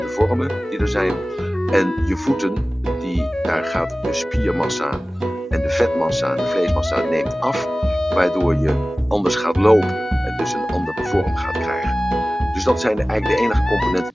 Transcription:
Already playing: B3 D#4 F#4 B4
0.02 B4
0.20 F#2, davul high
0.34 A4, davul high
0.48 B3 D#4 F#4 B4, davul high
0.64 A4, davul high
0.79 B1 G#4, davul low
0.95 F#4, davul high
1.08 B3 D#4 F#4 A4 B4, davul high
1.23 G#4, davul high
1.39 F#2, davul high
1.53 F#4, davul high
1.67 B3 D#4 E4 F#4 B4, davul high
1.83 davul high
1.97 E2, davul low
2.14 D#4
2.27 B3 E4 G#4 B4, davul high
2.56 B1, davul high
2.72 davul high
2.85 B3 E4 G#4 B4, davul high
3.01 davul high
3.15 E2 D#5, davul low
3.33 C#5
3.45 B3 E4 G#4 B4 D#5, davul high
3.62 E5
3.75 B1, davul high
3.90 D#5, davul high
4.03 B3 E4 G#4 B4 C#5, davul high
4.21 B4
4.34 B1, davul low
4.62 B3 D#4 F#4 B4, davul high
4.92 F#2, davul high
5.08 davul high
5.20 B3 D#4 F#4 B4, davul high
5.37 davul high
5.51 E2 C#5, davul low
5.66 davul high
5.80 B3 E4 G#4 B4, davul high
5.95 davul high
6.09 B1, davul high
6.24 davul high
6.36 B3 E4 G#4 B4 D#5, davul high
6.53 davul high
6.67 E2, davul low
6.86 E5
6.95 B3 E4 G#4 B4, davul high
7.04 C#5
7.24 B1 D#5, davul high
7.40 E5, davul high
7.53 B3 E4 G#4 B4, davul high
7.62 D#5
7.69 davul high
7.82 E2, davul low
8.10 B3 E4 G#4 B4, davul high
8.40 C#2, davul high
8.55 davul high
8.68 B3 E4 G#4 B4, davul high
8.83 davul high
8.97 B1, davul low
9.25 B3 D#4 F#4 B4, davul high
9.55 F#2 F#5, davul high
9.70 davul high
9.82 B3 D#4 F#4 B4, davul high
9.97 davul high
10.11 B1, davul low
10.26 davul high
10.39 B3 D#4 F#4 B4 G#5, davul high
10.55 davul high
10.69 D#2, davul high
10.83 A5, davul high
10.97 G#2 B3 D#4 F#4 B4, davul high
11.06 F#5
11.13 F#2, davul high
11.23 G#5, davul low
11.27 E2
11.44 A5
11.54 B3 E4 G#4 B4, davul high
11.58 G#5 A5
11.83 B1, davul high
11.97 davul high
12.10 B3 E4 G#4 B4, davul high
12.26 davul high
12.40 E2, davul low
12.67 B3 E4 G#4 B4, davul high
12.97 B1, davul high
13.12 davul high
13.22 B3 E4 A5, davul high
13.26 G#4 B4
13.37 B5, davul high
13.51 G#5, davul low
13.55 B1
13.66 A5
13.80 B3 D#4 F#4 B4 B5, davul high
13.94 F#5

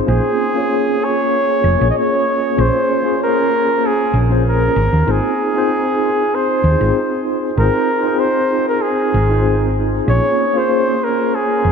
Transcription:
0.06 A#1 A#3 C#4 F4 G#4 C5
0.54 A#3 C#4 F4 G#4
0.58 C#5
1.04 C#5
1.64 F1
1.78 A#1 A#3 C#4 F4 G#4
1.82 C#5
1.91 D#5
1.98 C#5
2.56 A#1 A#3 C#4 F4 G#4 C5
3.03 A#3 C#4 F4 G#4
3.08 C5
3.23 A#4
3.86 G#4
4.14 A#1
4.30 A#3 C#4 F4 G#4 C5
4.49 A#4
4.76 G#1
4.93 D#2
5.07 G#1 C4 D#4 F4 G#4 C5
5.11 G#4
5.54 C4 D#4 F4 G#4 C5
6.35 C5
6.64 D#2
6.78 G#1 C4 D#4 F4 G#4
6.83 C5
7.56 G#1 C4 D#4 F4 G#4 A#4 C5
8.03 C4 D#4 F4 G#4
8.08 C5
8.20 C5
8.68 A#4
8.82 G#4
9.14 G#1
9.29 C4 D#4 F4 G#4
9.33 C5
10.06 A#1 A#3 C#4 F4 G#4 C#5
10.53 A#3 C#4 F4 G#4 C5
10.58 C5
11.04 A#4
11.35 G#4
11.65 F1

